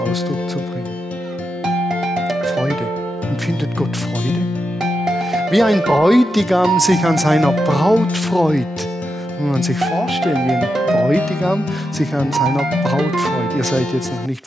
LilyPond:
<<
  \new Staff \with { instrumentName = "Resonator guitar played with a steel bar" } { \time 3/4 \key f \mixolydian \tempo 4 = 114 c''2~ c''8 r8 | g''8 f''16 g''16 f''16 d''16 c''16 d''16 a'4 | r2. | g''8 f''16 g''16 f''16 d''16 c''16 d''16 f'4 |
r8 bes''8 g''16 f''16 g''16 f''16 d''16 c''16 a'8~ | a'4. r4. | r8 aes''8 g''16 f''16 g''16 f''16 d''16 c''16 ees''8~ | ees''4. r8. bes''16 g''16 f''16 |
d''16 c''16 g'16 f'16 a'2 | }
  \new Staff \with { instrumentName = "Steel-string acoustic guitar" } { \time 3/4 \key f \mixolydian << { f'8 a'4 a'4 f'8 | f'8 a'4 a'4 f'8 | d'8 bes'4 d'16 f'8. d'8 | f'8 a'4 a'4. |
d'8 f'4 f'4 d'8 | d'16 f'16 f'4 a'4 f'8 | f'8 a'4 a'4. | <g bes ees' g'>8 g'4 ees'4. |
f'8 f'4 d'16 f'8. f'8 | } \\ { f4 c'4 c'4 | f4 c'4 c'4 | bes,4 f4 f4 | f4 c'4 g8 a8 |
bes,4 f4 f4 | f4 c'4 c'4 | f4 c'4 g8 f8 | ees4 g4 d8 ees8 |
f4 c'4 c'4 | } >> }
>>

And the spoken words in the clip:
Ausdruck zu bringen. Freude. Empfindet Gott Freude? Wie ein Bräutigam sich an seiner Braut freut. Muss man sich vorstellen, wie ein Bräutigam sich an seiner Braut freut. Ihr seid jetzt noch nicht